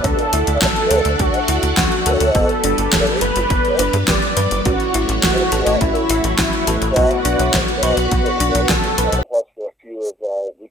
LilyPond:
<<
  \new Staff \with { instrumentName = "String machine" } { \time 4/4 \key d \major \tempo 4 = 104 <d' a' e'' fis''>1 | <g g' b' d''>1 | <a e' fis' cis''>1 | <b b' d'' fis''>1 | }
  \new Staff \with { instrumentName = "Analog synth lead" } { \time 4/4 \key d \major a'4 a'4 fis'4 fis'4 | a'4. b'4. d''4 | fis'4 fis'4 e'4 e'4 | fis'4. fis'4. a'4 | }
  \new Staff \with { instrumentName = "Synth arpeggio sound" } { \time 4/4 \key d \major d'16 r16 e'8 fis'8 a'16 r16 d'16 r16 e'8 fis'8 a'16 r16 | b16 r16 d'8 g'8 b'16 r16 b16 r16 d'8 g'8 b'16 r16 | cis'16 r16 e'8 fis'8 a'16 r16 cis'16 r16 e'8 fis'8 a'16 r16 | b16 r16 d'8 fis'8 b'16 r16 b16 r16 d'8 fis'8 b'16 r16 | }
  \new Staff \with { instrumentName = "Analog synth bass" } { \clef bass \time 4/4 \key d \major d,16 r16 d,16 d,16 a,,16 r16 d,16 d,16 d,16 r16 d,16 d,16 d,16 r16 d,16 d,16 | g,,16 r16 g,,16 g,,16 d,,16 r16 g,,16 g,,16 g,,16 r16 g,,16 g,16 g,,16 r16 g,16 g,,16 | a,,16 r16 a,,16 a,,16 fis,,16 r16 a,,16 a,,16 a,,16 r16 a,,16 a,,16 a,,16 r16 a,,16 a,,16 | b,,16 r16 b,,16 b,,16 a,,16 r16 b,,16 b,,16 b,,16 r16 b,,16 b,,16 b,,16 r16 b,,16 b,,16 | }
  \new DrumStaff \with { instrumentName = "Drums" } \drummode { \time 4/4 <hh bd>16 hh16 hh16 hh16 <hh bd sn>16 hh16 hh16 hh16 <hh bd>16 hh16 hh16 hh16 <hh bd sn>16 hh16 hh16 hh16 | <hh bd>16 hh16 hh16 hh16 <hh bd sn>16 hh16 hh16 hh16 <hh bd>16 hh16 hh16 hh16 <hh bd sn>16 hh16 hh16 hh16 | <hh bd>16 hh16 hh16 hh16 <hh bd sn>16 hh16 hh16 hh16 <hh bd>16 hh16 hh16 hh16 <hh bd sn>16 hh16 hh16 hh16 | <hh bd>16 hh16 hh16 hh16 <hh bd sn>16 hh16 hh16 hh16 <hh bd>16 hh16 hh16 hh16 <hh bd sn>16 hh16 hh16 hh16 | }
>>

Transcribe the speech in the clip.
Everyone was kind of feeling it, man. So uh, you, you know, we're pretty stoked, and we're going to be out with WeCar and uh, We Came as Romans and Counterparts for a few of uh, We